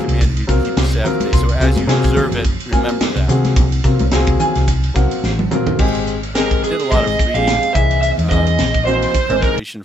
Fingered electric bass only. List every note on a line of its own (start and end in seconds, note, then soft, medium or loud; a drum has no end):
0.08 0.41 C2 medium
0.49 0.62 C2 medium
0.77 1.00 C2 loud
1.33 1.56 C2 loud
1.60 1.73 C2 medium
1.75 1.86 F#1 medium
1.87 2.06 C3 medium
2.05 2.15 C2 medium
2.31 2.55 F#1 medium
3.16 3.26 C2 medium
3.28 3.58 C3 medium
3.57 3.79 C2 loud
3.84 3.97 C3 medium
3.99 4.10 C2 medium
4.12 4.25 C2 loud
4.27 4.38 C2 medium
4.56 4.89 C2 loud
4.95 5.08 C2 medium
5.11 muted fingered electric bass stroke soft
5.24 5.46 A1 medium
5.79 6.70 G#1 medium
6.92 7.04 G#1 medium
7.07 7.17 G#1 medium
7.34 7.57 A#1 medium
7.75 8.10 C2 medium
8.18 8.28 E2 medium
8.31 8.60 E2 medium
8.59 9.04 A#1 medium
9.15 muted fingered electric bass stroke soft
9.29 9.40 G#1 medium
9.42 muted fingered electric bass stroke soft